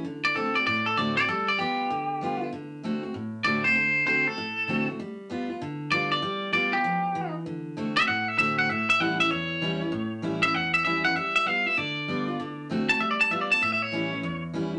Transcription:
0.05 D3
0.25 D5
0.35 D3 A3 C4 F#4 A4
0.56 C4 F#4 D5
0.66 A2 D5
0.86 A4
0.97 D3 A3 C4 F#4 D5
1.17 C4 F#4 D5
1.29 G3 A4
1.48 D5
1.59 G3 B3 F4 G4
1.90 D3
2.21 G3 B3 F4
2.41 B3 F4
2.52 D3
2.83 D3 A3 C4 F#4
3.03 C4 F#4
3.14 A2
3.45 D3 A3 C4 F#4 D5
3.64 C4 F#4 C5
3.76 D3
4.06 D3 A3 C4 F#4 C5
4.26 F#4 A4
4.38 A2
4.68 D3 A3 C4 F#4
4.88 C4 F#4
4.99 G3
5.30 G3 B3 F4
5.50 B3 F4
5.61 D3
5.91 G3 B3 F4 D5
6.11 B3 F4 D5
6.22 G3
6.52 G3 B3 F4 D5
6.73 B3 F4 G4
6.84 F3
7.15 E3
7.46 D3
7.77 D3 A3 C4 F#4
7.97 C4 F#4 E5
8.08 A2 F#5
8.28 E5
8.38 D3 A3 C4 F#4 E5
8.59 F#5
8.69 A2 E5
8.90 E5
9.00 E3 G3 C#4 E4 F#5
9.19 C#4 E4 E5
9.31 E2 C#5
9.62 E3 G3 C#4 E4
9.81 C#4 E4
9.92 A2
10.22 E3 G3 C#4 E4
10.42 C#4 E4 E5
10.54 E2 F#5
10.74 E5
10.85 E3 G3 C#4 E4 E5
11.04 C#4 E4 F#5
11.16 G3 E5
11.36 E5
11.46 G3 B3 F4 F5
11.66 B3 F4 E5
11.78 D3 D5
12.08 G3 B3 F4
12.28 B3 F4
12.40 D3
12.69 D3 A3 C4 F#4
12.89 C4 F#4 A5
13.00 G3 E5
13.11 D5
13.21 A5
13.30 G3 B3 F4 E5
13.41 D5
13.51 B3 F4 A5
13.61 A2 E5
13.72 E5
13.82 C#5
13.92 E3 G3 C#4 E4
14.12 C#4 E4
14.23 E2
14.53 E3 G3 C#4 E4
14.74 E4

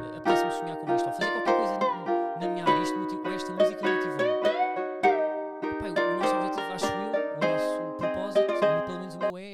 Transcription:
Already playing: D#4 F#4 A#4 C#5
0.25 D#4 F4 G4 A#4
0.29 D#4 A#4
0.87 D#4 F4 G4 A#4
1.21 D#4 F4 A#4 D5
1.46 D#4 F4 G4 A#4 C5
1.81 D4 A#4
2.06 F4 G4 A#4
2.40 D#4 F4 A#4
2.66 D#4 F#4 B4 C#5
3.24 D#4 F#4 B4 C#5
3.57 D#4 F#4 C#5 D#5
3.83 D#4 F#4 B4 C#5
4.19 F#4 D#5
4.42 D#4 F#4 B4 C#5 F#5
4.46 B4
4.76 D#4 F#4 C#5
5.03 D#4 G4 A#4 D#5
5.62 D#4 G4 A#4
5.96 D#4 F4 A#4 D5
6.21 D#4 G4 A#4 C5 D5
6.58 D4 A#4
6.81 D4 G4 A#4 D5
7.13 D#4 A#4 D5
7.41 C4 D#4 G#4 C5 D#5
8.01 C4 G#4 C5 D#5
8.35 C4 G4 G#4 D#5
8.48 F4 D5
8.62 C4 G#4 C5 D#5
9.21 C4 G#4 C5 D#5

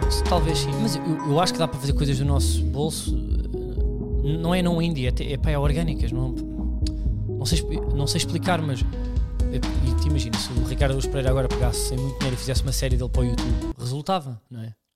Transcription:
Already playing: C#3 E3 D#4
0.02 C#2 G#4 A#5, kick, closed hi-hat
0.26 G#4, snare, clap, closed hi-hat
0.37 C#3, kick, closed hi-hat
0.49 G#4 G#5, closed hi-hat
0.61 closed hi-hat
0.72 C#4, open hi-hat
0.84 closed hi-hat
1.19 B5
1.43 B3
1.90 G#1 B2 G#3 B3 D#4
2.13 D#4, snare, clap
2.25 D#2
2.36 E4, closed hi-hat
2.48 closed hi-hat
2.60 D#4, closed hi-hat
2.72 closed hi-hat
2.83 snare, clap
3.07 G#1 D#4, closed hi-hat
3.19 closed hi-hat
3.30 G#1, closed hi-hat
3.54 F#4, closed hi-hat
3.77 G#1 G#4, closed hi-hat
4.01 G#4, snare, clap, closed hi-hat
4.12 G#1, closed hi-hat
4.24 G#4, closed hi-hat
4.36 closed hi-hat
4.48 B4, closed hi-hat
4.71 snare, clap
4.94 closed hi-hat
5.06 G#1
5.18 closed hi-hat
5.30 closed hi-hat
5.41 G#1, closed hi-hat
5.65 G#1 B3, kick, closed hi-hat
5.88 D#4, snare, clap
6.00 G#1, kick, closed hi-hat
6.12 E4, closed hi-hat
6.23 closed hi-hat
6.35 D#4, closed hi-hat
6.47 closed hi-hat
6.58 B1, snare, clap, closed hi-hat
6.70 G#1, closed hi-hat
6.82 G#1 D#4, kick, closed hi-hat
6.94 closed hi-hat
7.05 G#2, kick, closed hi-hat
7.29 F#4, closed hi-hat
7.52 G#1 G#4, kick, closed hi-hat
7.76 G#4, snare, clap, closed hi-hat
7.87 G#2, kick, closed hi-hat
7.99 G#4, closed hi-hat
8.11 closed hi-hat
8.22 C#4, closed hi-hat
8.34 closed hi-hat
8.46 snare, clap, closed hi-hat
8.58 closed hi-hat
8.69 closed hi-hat
8.81 G#1, kick, closed hi-hat
8.93 B3, closed hi-hat
9.05 closed hi-hat
9.16 G#1, kick, closed hi-hat
9.40 G#1 B3, kick, closed hi-hat
9.63 D#4, snare, clap, closed hi-hat
9.75 D#2, kick, closed hi-hat
9.87 E4, closed hi-hat
9.98 closed hi-hat
10.10 D#4, closed hi-hat
10.22 closed hi-hat
10.33 snare, clap, closed hi-hat
10.45 closed hi-hat
10.57 G#1 D#4, kick, closed hi-hat
10.69 closed hi-hat
10.80 G#1, kick, closed hi-hat
10.92 closed hi-hat
11.04 F#4, closed hi-hat
11.27 G#1 G#4, kick, closed hi-hat
11.51 G#4, snare, clap, closed hi-hat
11.62 G#1, kick, closed hi-hat
11.74 G#4, closed hi-hat
11.86 closed hi-hat
11.97 B4, open hi-hat
12.09 closed hi-hat
12.21 snare, clap, closed hi-hat
12.33 closed hi-hat
12.44 closed hi-hat
12.56 G#1, kick, closed hi-hat
12.68 closed hi-hat
12.80 closed hi-hat
12.91 G#1, kick, closed hi-hat
13.15 G#1 B3, kick, closed hi-hat
13.38 D#4, snare, clap, closed hi-hat
13.50 G#1, kick, closed hi-hat
13.61 E4, closed hi-hat

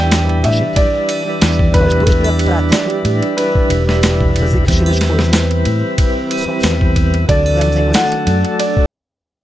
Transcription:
Already playing: E2 E3 G3 D4 E4 G4 B4 G5
0.11 snare, ride, shaker
0.29 ride
0.44 A2 E5, ride
0.76 D5, kick, ride
1.09 ride, triangle
1.25 G3 D4 E4
1.29 B4
1.41 E2, snare, ride, shaker
1.59 kick
1.74 B4, kick, ride
1.92 ride
2.05 G3 D4 E4, kick, ride
2.10 B4
2.24 triangle
2.39 ride
2.71 D5, snare, ride, shaker
2.90 ride
3.05 A2, ride
3.23 ride
3.37 B4, ride
3.55 kick
3.70 E1, ride
3.86 G3 D4 E4, snare
3.90 B4
4.03 snare, ride, shaker
4.21 kick
4.36 ride
4.53 kick
4.67 E2 G3 C4 E4 B4, kick, ride
4.71 B4
4.86 triangle
5.01 snare, ride
5.19 snare
5.33 snare, ride, shaker
5.51 ride
5.65 A2, ride
5.98 kick, ride
6.31 ride, triangle
6.46 G3 C4 E4
6.51 B4
6.63 E2, snare, ride, shaker
6.81 kick
6.96 kick, ride
7.14 ride
7.27 D2 F#3 A3 D4 A4 D5, kick, ride
7.31 A4
7.46 triangle
7.61 ride
7.94 F#5, snare, ride, shaker
8.12 ride
8.27 F#2, ride
8.45 ride
8.59 D5, ride
8.77 kick

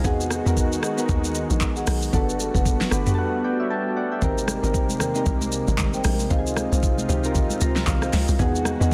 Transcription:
0.04 E2 D#3 G#3 B3 D#4 F#4 G#4 D#5 F#5, kick, shaker
0.21 shaker
0.30 cross-stick, shaker
0.45 E2 B3 D#4 F#4 G#4 A#4 D#5 F#5, shaker
0.57 kick, shaker
0.72 shaker
0.83 G#4 D#5 F#5, cross-stick, shaker
0.97 B3 D#4 F#4 A#4, shaker
1.09 D#2, kick, shaker
1.24 shaker
1.35 shaker
1.50 A#1, shaker
1.61 kick, clap, shaker
1.76 G#4 D#5 F#5, shaker
1.87 B1, cross-stick, open hi-hat, shaker
2.02 shaker
2.13 G1 G3 A3 B3 D4 F#4 A4 B4 F#5, kick, shaker
2.29 shaker
2.40 shaker
2.54 F#1 A4 B4 F#5, kick, shaker
2.66 kick, shaker
2.81 snare, shaker
2.91 G1 B3 D4 F#4 A4 B4 D5 F#5, cross-stick, shaker
3.06 B3 D4 F#4 G4, mid tom, shaker
3.15 A4 F#5
3.44 B4 D5 G5
3.60 C#5 E5
3.70 E5 G5 A5
3.97 D5 F#5
4.12 E5 G5
4.22 G#1 C3 G#3 A#3 C4 D#4 G4 A#4 C5 G5, kick, low conga, shaker
4.38 shaker
4.48 cross-stick, high conga, shaker
4.63 G#1 C4 D#4 G4 A#4 C5 G5, shaker
4.74 kick, shaker
4.89 high conga, shaker
5.00 A#4 C5 G5, cross-stick, low conga, shaker
5.15 C4 D#4 G4 A#4, shaker
5.26 C2, kick, low conga, shaker
5.41 high conga, shaker
5.52 high conga, shaker
5.67 G#1, high conga, shaker
5.78 kick, clap, low conga, shaker
5.93 A#4 C5 G5, shaker
6.04 A#1, cross-stick, open hi-hat, high conga, shaker
6.19 shaker
6.30 C#2 C3 C4 D#4 F4 G4 C5 D#5 F5, kick, low conga, shaker
6.39 G#4
6.47 shaker
6.57 cross-stick, high conga, shaker
6.72 C2 C5 D#5 F5, shaker
6.83 kick, shaker
6.98 high conga, shaker
7.08 C#2 C4 D#4 F4 G4 C5 D#5 F5, low conga, shaker
7.23 C4 D#4 F4 A#4, shaker
7.35 kick, low conga, shaker
7.50 high conga, shaker
7.61 C#2 A#5, high conga, shaker
7.76 snare, high conga, shaker
7.87 C2 F5, kick, clap, low conga, shaker
8.02 C5 D#5 F5, cross-stick, shaker
8.13 C#2, snare, open hi-hat, high conga, shaker
8.28 C2, shaker
8.39 E2 D#3 G#3 B3 D#4 F#4 G#4 D#5 F#5, kick, low conga, shaker
8.55 shaker
8.65 cross-stick, high conga, shaker
8.80 E2 B3 D#4 F#4 G#4 D#5 F#5, shaker

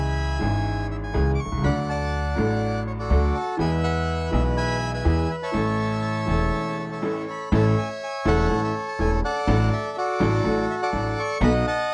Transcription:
Already playing: C#2 C#3 E3 G#3 C#4 G#4 E5 G#5 B5
0.38 G#1 G#2 E3 G#3 C#4
0.43 G#4
0.91 E5
1.03 G#5
1.14 C#2 C#3 E3 G#3 C#4 G#4
1.35 D6
1.39 C#6
1.45 B1
1.51 C2
1.57 C#2
1.62 D2 D3 F#3 A3 D4 A4 D5 F#5 B5
1.89 D5 F#5 A5
2.35 A1 A2 F#3 A3 D4
2.40 A4
2.87 C#5
2.99 F#4 A4 D5
3.10 D2 D3 F#3 A3 D4 A4
3.35 A5
3.57 E2 E3 G#3 B3 G#4 B4 E5 G#5
3.84 B4 F#5
4.31 B1 B2 E3 G#3 B3 G#4 E5
4.57 E5 G#5 B5
4.94 B4 E5 G#5
5.04 E2 E3 G#3 B3 G#4
5.31 E5
5.43 C#5 E5 A5
5.51 A1 A2 E3 A3 C#4 A4
6.26 E1 E2 E3 A3 C#4
6.30 A4
6.80 C#5
6.92 A4 C#5 E5
7.02 A1 A2 E3 A3 C#4 A4
7.30 B5
7.52 A1 A2 E3 A3 C#4 E4 A4 C#5 E5 A5
7.78 G#5
8.04 G#5
8.25 E1 E2 E3 A3 C#4 E4 A4 C#5 F#5
8.49 A1 A2 E3 A3 C#4 E4 A4
8.64 E5
8.88 A5
8.99 E1 E2 E3 A3 C#4 E4 A4 G#5
9.25 A4 D5 F#5
9.47 A1 A2 F#3 A3 D4 F#4 A4
9.73 E5
9.98 F#4 A4 D5
10.20 A1 A2 F#3 A3 D4 F#4 A4
10.44 A1 A2 F#3 A3 D4 F#4 A4
10.70 E5
10.82 A4 D5 F#5
10.92 A1 A2 F#3 A3 D4 F#4 A4
11.19 C#6
11.41 B1 B2 F#3 B3 D#4 A4 D#5 F#5 B5
11.67 D#5 F#5 A5

